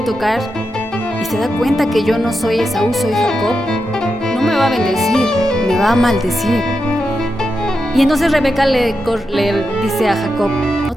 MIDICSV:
0, 0, Header, 1, 5, 480
1, 0, Start_track
1, 0, Key_signature, 0, "minor"
1, 0, Tempo, 376176
1, 461, Time_signature, 3, 2, 24, 8
1, 2844, Tempo, 362100
1, 5244, Tempo, 370599
1, 6207, Key_signature, 3, "major"
1, 9084, Tempo, 387097
1, 11964, Tempo, 368550
1, 14000, End_track
2, 0, Start_track
2, 0, Title_t, "Violin"
2, 0, Program_c, 0, 40
2, 0, Note_on_c, 0, 72, 46
2, 216, Note_off_c, 0, 72, 0
2, 482, Note_on_c, 0, 76, 38
2, 701, Note_off_c, 0, 76, 0
2, 708, Note_on_c, 0, 76, 35
2, 941, Note_off_c, 0, 76, 0
2, 963, Note_on_c, 0, 76, 36
2, 1188, Note_off_c, 0, 76, 0
2, 1200, Note_on_c, 0, 76, 35
2, 1426, Note_off_c, 0, 76, 0
2, 1447, Note_on_c, 0, 76, 36
2, 1668, Note_off_c, 0, 76, 0
2, 1677, Note_on_c, 0, 76, 37
2, 1900, Note_off_c, 0, 76, 0
2, 1915, Note_on_c, 0, 74, 37
2, 2137, Note_off_c, 0, 74, 0
2, 2165, Note_on_c, 0, 74, 36
2, 2372, Note_off_c, 0, 74, 0
2, 2380, Note_on_c, 0, 74, 37
2, 2608, Note_off_c, 0, 74, 0
2, 2618, Note_on_c, 0, 74, 38
2, 2833, Note_off_c, 0, 74, 0
2, 2841, Note_on_c, 0, 74, 41
2, 3071, Note_off_c, 0, 74, 0
2, 3079, Note_on_c, 0, 74, 39
2, 3312, Note_off_c, 0, 74, 0
2, 3320, Note_on_c, 0, 74, 46
2, 3551, Note_off_c, 0, 74, 0
2, 3559, Note_on_c, 0, 74, 40
2, 3794, Note_off_c, 0, 74, 0
2, 3802, Note_on_c, 0, 74, 41
2, 4036, Note_off_c, 0, 74, 0
2, 4051, Note_on_c, 0, 74, 40
2, 4266, Note_off_c, 0, 74, 0
2, 4274, Note_on_c, 0, 74, 43
2, 4475, Note_off_c, 0, 74, 0
2, 4483, Note_on_c, 0, 74, 43
2, 4723, Note_off_c, 0, 74, 0
2, 4731, Note_on_c, 0, 72, 49
2, 4981, Note_off_c, 0, 72, 0
2, 4991, Note_on_c, 0, 72, 45
2, 5205, Note_off_c, 0, 72, 0
2, 5213, Note_on_c, 0, 72, 45
2, 5462, Note_off_c, 0, 72, 0
2, 5471, Note_on_c, 0, 72, 44
2, 5708, Note_off_c, 0, 72, 0
2, 5715, Note_on_c, 0, 72, 49
2, 5946, Note_off_c, 0, 72, 0
2, 5954, Note_on_c, 0, 72, 42
2, 6198, Note_off_c, 0, 72, 0
2, 6211, Note_on_c, 0, 74, 49
2, 6433, Note_off_c, 0, 74, 0
2, 6441, Note_on_c, 0, 74, 45
2, 6680, Note_off_c, 0, 74, 0
2, 6686, Note_on_c, 0, 74, 42
2, 6915, Note_off_c, 0, 74, 0
2, 6923, Note_on_c, 0, 74, 40
2, 7158, Note_off_c, 0, 74, 0
2, 7180, Note_on_c, 0, 74, 42
2, 7404, Note_off_c, 0, 74, 0
2, 7412, Note_on_c, 0, 74, 41
2, 7643, Note_off_c, 0, 74, 0
2, 7655, Note_on_c, 0, 74, 45
2, 7883, Note_off_c, 0, 74, 0
2, 7914, Note_on_c, 0, 74, 40
2, 8134, Note_off_c, 0, 74, 0
2, 8144, Note_on_c, 0, 74, 39
2, 8369, Note_off_c, 0, 74, 0
2, 8402, Note_on_c, 0, 74, 38
2, 8617, Note_off_c, 0, 74, 0
2, 8622, Note_on_c, 0, 74, 38
2, 8846, Note_off_c, 0, 74, 0
2, 8863, Note_on_c, 0, 74, 38
2, 9085, Note_off_c, 0, 74, 0
2, 9093, Note_on_c, 0, 73, 39
2, 9523, Note_off_c, 0, 73, 0
2, 9569, Note_on_c, 0, 73, 35
2, 10014, Note_off_c, 0, 73, 0
2, 10021, Note_on_c, 0, 78, 31
2, 10503, Note_on_c, 0, 76, 29
2, 10521, Note_off_c, 0, 78, 0
2, 10972, Note_off_c, 0, 76, 0
2, 10979, Note_on_c, 0, 76, 27
2, 11463, Note_off_c, 0, 76, 0
2, 11481, Note_on_c, 0, 76, 26
2, 11720, Note_off_c, 0, 76, 0
2, 11967, Note_on_c, 0, 76, 32
2, 12211, Note_on_c, 0, 81, 33
2, 12231, Note_off_c, 0, 76, 0
2, 12447, Note_on_c, 0, 76, 32
2, 12467, Note_off_c, 0, 81, 0
2, 12694, Note_on_c, 0, 81, 33
2, 12713, Note_off_c, 0, 76, 0
2, 12929, Note_off_c, 0, 81, 0
2, 12949, Note_on_c, 0, 76, 36
2, 13162, Note_on_c, 0, 81, 36
2, 13182, Note_off_c, 0, 76, 0
2, 13395, Note_off_c, 0, 81, 0
2, 13403, Note_on_c, 0, 80, 38
2, 13660, Note_on_c, 0, 83, 40
2, 13679, Note_off_c, 0, 80, 0
2, 13916, Note_on_c, 0, 80, 36
2, 13936, Note_off_c, 0, 83, 0
2, 14000, Note_off_c, 0, 80, 0
2, 14000, End_track
3, 0, Start_track
3, 0, Title_t, "Violin"
3, 0, Program_c, 1, 40
3, 0, Note_on_c, 1, 69, 39
3, 203, Note_off_c, 1, 69, 0
3, 470, Note_on_c, 1, 60, 53
3, 565, Note_off_c, 1, 60, 0
3, 699, Note_on_c, 1, 64, 48
3, 796, Note_off_c, 1, 64, 0
3, 946, Note_on_c, 1, 69, 54
3, 1042, Note_off_c, 1, 69, 0
3, 1175, Note_on_c, 1, 67, 55
3, 1224, Note_off_c, 1, 67, 0
3, 1297, Note_on_c, 1, 65, 47
3, 1421, Note_on_c, 1, 64, 57
3, 1440, Note_off_c, 1, 65, 0
3, 1661, Note_on_c, 1, 62, 50
3, 1680, Note_off_c, 1, 64, 0
3, 3085, Note_off_c, 1, 62, 0
3, 3315, Note_on_c, 1, 64, 65
3, 3413, Note_off_c, 1, 64, 0
3, 3540, Note_on_c, 1, 68, 59
3, 3641, Note_off_c, 1, 68, 0
3, 3768, Note_on_c, 1, 71, 64
3, 3870, Note_off_c, 1, 71, 0
3, 4028, Note_on_c, 1, 68, 65
3, 4263, Note_on_c, 1, 64, 63
3, 4283, Note_off_c, 1, 68, 0
3, 4496, Note_on_c, 1, 65, 61
3, 4516, Note_off_c, 1, 64, 0
3, 4747, Note_off_c, 1, 65, 0
3, 4753, Note_on_c, 1, 64, 68
3, 4859, Note_off_c, 1, 64, 0
3, 5106, Note_on_c, 1, 67, 62
3, 5158, Note_off_c, 1, 67, 0
3, 5202, Note_on_c, 1, 65, 52
3, 5307, Note_off_c, 1, 65, 0
3, 5466, Note_on_c, 1, 64, 65
3, 5685, Note_off_c, 1, 64, 0
3, 5693, Note_on_c, 1, 64, 68
3, 6187, Note_on_c, 1, 66, 71
3, 6207, Note_off_c, 1, 64, 0
3, 6428, Note_off_c, 1, 66, 0
3, 6436, Note_on_c, 1, 69, 67
3, 6676, Note_on_c, 1, 74, 74
3, 6696, Note_off_c, 1, 69, 0
3, 6909, Note_on_c, 1, 73, 69
3, 6929, Note_off_c, 1, 74, 0
3, 7141, Note_on_c, 1, 71, 68
3, 7160, Note_off_c, 1, 73, 0
3, 7392, Note_on_c, 1, 69, 62
3, 7411, Note_off_c, 1, 71, 0
3, 7629, Note_on_c, 1, 71, 69
3, 7649, Note_off_c, 1, 69, 0
3, 7862, Note_off_c, 1, 71, 0
3, 7869, Note_on_c, 1, 71, 64
3, 7968, Note_off_c, 1, 71, 0
3, 8129, Note_on_c, 1, 64, 56
3, 8829, Note_off_c, 1, 64, 0
3, 8838, Note_on_c, 1, 62, 54
3, 9075, Note_on_c, 1, 61, 53
3, 9094, Note_off_c, 1, 62, 0
3, 9306, Note_off_c, 1, 61, 0
3, 9313, Note_on_c, 1, 64, 50
3, 9407, Note_off_c, 1, 64, 0
3, 9567, Note_on_c, 1, 69, 50
3, 9657, Note_off_c, 1, 69, 0
3, 9789, Note_on_c, 1, 68, 47
3, 9921, Note_on_c, 1, 66, 39
3, 9939, Note_off_c, 1, 68, 0
3, 10013, Note_on_c, 1, 64, 42
3, 10032, Note_off_c, 1, 66, 0
3, 10276, Note_on_c, 1, 62, 38
3, 10295, Note_off_c, 1, 64, 0
3, 10487, Note_off_c, 1, 62, 0
3, 10495, Note_on_c, 1, 62, 39
3, 10994, Note_on_c, 1, 61, 31
3, 11012, Note_off_c, 1, 62, 0
3, 11725, Note_off_c, 1, 61, 0
3, 11959, Note_on_c, 1, 69, 33
3, 12234, Note_on_c, 1, 73, 31
3, 12254, Note_off_c, 1, 69, 0
3, 12458, Note_on_c, 1, 69, 34
3, 12477, Note_off_c, 1, 73, 0
3, 12711, Note_on_c, 1, 73, 33
3, 12731, Note_off_c, 1, 69, 0
3, 12895, Note_off_c, 1, 73, 0
3, 12902, Note_on_c, 1, 69, 35
3, 13170, Note_on_c, 1, 73, 34
3, 13190, Note_off_c, 1, 69, 0
3, 13408, Note_off_c, 1, 73, 0
3, 13417, Note_on_c, 1, 74, 38
3, 13652, Note_on_c, 1, 76, 38
3, 13672, Note_off_c, 1, 74, 0
3, 13872, Note_on_c, 1, 74, 41
3, 13891, Note_off_c, 1, 76, 0
3, 14000, Note_off_c, 1, 74, 0
3, 14000, End_track
4, 0, Start_track
4, 0, Title_t, "Viola"
4, 0, Program_c, 2, 41
4, 0, Note_on_c, 2, 60, 39
4, 197, Note_off_c, 2, 60, 0
4, 464, Note_on_c, 2, 57, 37
4, 700, Note_off_c, 2, 57, 0
4, 711, Note_on_c, 2, 57, 35
4, 942, Note_off_c, 2, 57, 0
4, 958, Note_on_c, 2, 57, 36
4, 1185, Note_off_c, 2, 57, 0
4, 1195, Note_on_c, 2, 57, 34
4, 1408, Note_off_c, 2, 57, 0
4, 1416, Note_on_c, 2, 57, 38
4, 1652, Note_off_c, 2, 57, 0
4, 1659, Note_on_c, 2, 57, 36
4, 1877, Note_off_c, 2, 57, 0
4, 1884, Note_on_c, 2, 57, 37
4, 2122, Note_off_c, 2, 57, 0
4, 2128, Note_on_c, 2, 57, 36
4, 2363, Note_off_c, 2, 57, 0
4, 2373, Note_on_c, 2, 57, 39
4, 2594, Note_off_c, 2, 57, 0
4, 2601, Note_on_c, 2, 57, 38
4, 2823, Note_off_c, 2, 57, 0
4, 2830, Note_on_c, 2, 57, 37
4, 3073, Note_off_c, 2, 57, 0
4, 3087, Note_on_c, 2, 57, 39
4, 3321, Note_off_c, 2, 57, 0
4, 3338, Note_on_c, 2, 59, 42
4, 3567, Note_off_c, 2, 59, 0
4, 3574, Note_on_c, 2, 59, 40
4, 3804, Note_off_c, 2, 59, 0
4, 3823, Note_on_c, 2, 59, 42
4, 4047, Note_off_c, 2, 59, 0
4, 4053, Note_on_c, 2, 59, 41
4, 4278, Note_off_c, 2, 59, 0
4, 4286, Note_on_c, 2, 59, 43
4, 4511, Note_off_c, 2, 59, 0
4, 4519, Note_on_c, 2, 59, 42
4, 4749, Note_off_c, 2, 59, 0
4, 4757, Note_on_c, 2, 57, 48
4, 4990, Note_off_c, 2, 57, 0
4, 4998, Note_on_c, 2, 57, 44
4, 5227, Note_off_c, 2, 57, 0
4, 5235, Note_on_c, 2, 57, 44
4, 5469, Note_off_c, 2, 57, 0
4, 5477, Note_on_c, 2, 57, 42
4, 5714, Note_off_c, 2, 57, 0
4, 5728, Note_on_c, 2, 57, 44
4, 5963, Note_off_c, 2, 57, 0
4, 5969, Note_on_c, 2, 57, 43
4, 6205, Note_off_c, 2, 57, 0
4, 6216, Note_on_c, 2, 57, 48
4, 6428, Note_off_c, 2, 57, 0
4, 6436, Note_on_c, 2, 57, 42
4, 6677, Note_off_c, 2, 57, 0
4, 6689, Note_on_c, 2, 57, 45
4, 6921, Note_off_c, 2, 57, 0
4, 6945, Note_on_c, 2, 57, 44
4, 7165, Note_off_c, 2, 57, 0
4, 7173, Note_on_c, 2, 57, 43
4, 7404, Note_off_c, 2, 57, 0
4, 7432, Note_on_c, 2, 57, 42
4, 7654, Note_off_c, 2, 57, 0
4, 7660, Note_on_c, 2, 59, 43
4, 7886, Note_off_c, 2, 59, 0
4, 7894, Note_on_c, 2, 59, 39
4, 8124, Note_off_c, 2, 59, 0
4, 8142, Note_on_c, 2, 59, 40
4, 8354, Note_off_c, 2, 59, 0
4, 8361, Note_on_c, 2, 59, 37
4, 8596, Note_off_c, 2, 59, 0
4, 8621, Note_on_c, 2, 59, 36
4, 8846, Note_off_c, 2, 59, 0
4, 8854, Note_on_c, 2, 59, 37
4, 9084, Note_off_c, 2, 59, 0
4, 9105, Note_on_c, 2, 64, 36
4, 9530, Note_off_c, 2, 64, 0
4, 9558, Note_on_c, 2, 64, 36
4, 10014, Note_off_c, 2, 64, 0
4, 10024, Note_on_c, 2, 62, 29
4, 10504, Note_on_c, 2, 57, 27
4, 10523, Note_off_c, 2, 62, 0
4, 10985, Note_off_c, 2, 57, 0
4, 10993, Note_on_c, 2, 57, 26
4, 11470, Note_off_c, 2, 57, 0
4, 11483, Note_on_c, 2, 56, 24
4, 11580, Note_off_c, 2, 56, 0
4, 11966, Note_on_c, 2, 61, 51
4, 12063, Note_off_c, 2, 61, 0
4, 12197, Note_on_c, 2, 64, 51
4, 12439, Note_off_c, 2, 64, 0
4, 12453, Note_on_c, 2, 69, 54
4, 12686, Note_off_c, 2, 69, 0
4, 12696, Note_on_c, 2, 68, 53
4, 12836, Note_on_c, 2, 66, 52
4, 12856, Note_off_c, 2, 68, 0
4, 12941, Note_on_c, 2, 64, 56
4, 12961, Note_off_c, 2, 66, 0
4, 13189, Note_on_c, 2, 62, 60
4, 13209, Note_off_c, 2, 64, 0
4, 14000, Note_off_c, 2, 62, 0
4, 14000, End_track
5, 0, Start_track
5, 0, Title_t, "Cello"
5, 0, Program_c, 3, 42
5, 0, Note_on_c, 3, 45, 44
5, 213, Note_off_c, 3, 45, 0
5, 462, Note_on_c, 3, 45, 42
5, 559, Note_off_c, 3, 45, 0
5, 706, Note_on_c, 3, 45, 36
5, 801, Note_off_c, 3, 45, 0
5, 936, Note_on_c, 3, 45, 37
5, 1033, Note_off_c, 3, 45, 0
5, 1187, Note_on_c, 3, 45, 36
5, 1282, Note_off_c, 3, 45, 0
5, 1426, Note_on_c, 3, 45, 38
5, 1520, Note_off_c, 3, 45, 0
5, 1668, Note_on_c, 3, 45, 41
5, 1761, Note_off_c, 3, 45, 0
5, 1909, Note_on_c, 3, 41, 43
5, 2001, Note_off_c, 3, 41, 0
5, 2145, Note_on_c, 3, 41, 39
5, 2237, Note_off_c, 3, 41, 0
5, 2387, Note_on_c, 3, 41, 45
5, 2478, Note_off_c, 3, 41, 0
5, 2614, Note_on_c, 3, 41, 38
5, 2707, Note_off_c, 3, 41, 0
5, 2854, Note_on_c, 3, 41, 44
5, 2948, Note_off_c, 3, 41, 0
5, 3094, Note_on_c, 3, 41, 44
5, 3188, Note_off_c, 3, 41, 0
5, 3338, Note_on_c, 3, 44, 47
5, 3431, Note_off_c, 3, 44, 0
5, 3568, Note_on_c, 3, 44, 44
5, 3664, Note_off_c, 3, 44, 0
5, 3801, Note_on_c, 3, 44, 47
5, 3897, Note_off_c, 3, 44, 0
5, 4037, Note_on_c, 3, 44, 41
5, 4133, Note_off_c, 3, 44, 0
5, 4280, Note_on_c, 3, 44, 47
5, 4376, Note_off_c, 3, 44, 0
5, 4521, Note_on_c, 3, 44, 45
5, 4617, Note_off_c, 3, 44, 0
5, 4767, Note_on_c, 3, 45, 52
5, 4862, Note_off_c, 3, 45, 0
5, 5008, Note_on_c, 3, 45, 45
5, 5104, Note_off_c, 3, 45, 0
5, 5248, Note_on_c, 3, 45, 52
5, 5342, Note_off_c, 3, 45, 0
5, 5478, Note_on_c, 3, 45, 47
5, 5575, Note_off_c, 3, 45, 0
5, 5727, Note_on_c, 3, 45, 49
5, 5823, Note_off_c, 3, 45, 0
5, 5967, Note_on_c, 3, 45, 51
5, 6064, Note_off_c, 3, 45, 0
5, 6213, Note_on_c, 3, 42, 52
5, 6308, Note_off_c, 3, 42, 0
5, 6450, Note_on_c, 3, 42, 47
5, 6545, Note_off_c, 3, 42, 0
5, 6697, Note_on_c, 3, 42, 50
5, 6790, Note_off_c, 3, 42, 0
5, 6933, Note_on_c, 3, 42, 46
5, 7027, Note_off_c, 3, 42, 0
5, 7169, Note_on_c, 3, 42, 50
5, 7264, Note_off_c, 3, 42, 0
5, 7419, Note_on_c, 3, 42, 47
5, 7512, Note_off_c, 3, 42, 0
5, 7668, Note_on_c, 3, 44, 51
5, 7759, Note_off_c, 3, 44, 0
5, 7901, Note_on_c, 3, 44, 41
5, 7994, Note_off_c, 3, 44, 0
5, 8136, Note_on_c, 3, 44, 45
5, 8229, Note_off_c, 3, 44, 0
5, 8393, Note_on_c, 3, 44, 42
5, 8482, Note_off_c, 3, 44, 0
5, 8629, Note_on_c, 3, 44, 41
5, 8719, Note_off_c, 3, 44, 0
5, 8859, Note_on_c, 3, 44, 41
5, 8952, Note_off_c, 3, 44, 0
5, 9098, Note_on_c, 3, 45, 41
5, 10031, Note_on_c, 3, 38, 35
5, 10049, Note_off_c, 3, 45, 0
5, 10505, Note_off_c, 3, 38, 0
5, 10511, Note_on_c, 3, 40, 30
5, 11704, Note_off_c, 3, 40, 0
5, 11964, Note_on_c, 3, 45, 42
5, 12392, Note_off_c, 3, 45, 0
5, 12451, Note_on_c, 3, 45, 42
5, 12872, Note_off_c, 3, 45, 0
5, 12924, Note_on_c, 3, 45, 43
5, 13347, Note_off_c, 3, 45, 0
5, 13409, Note_on_c, 3, 47, 48
5, 13829, Note_off_c, 3, 47, 0
5, 13889, Note_on_c, 3, 47, 49
5, 14000, Note_off_c, 3, 47, 0
5, 14000, End_track
0, 0, End_of_file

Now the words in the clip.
tocar, y se da cuenta que yo no soy Esaú, soy Jacob, no me va a bendecir, me va a maldecir. Y entonces Rebeca le, dice a Jacob, no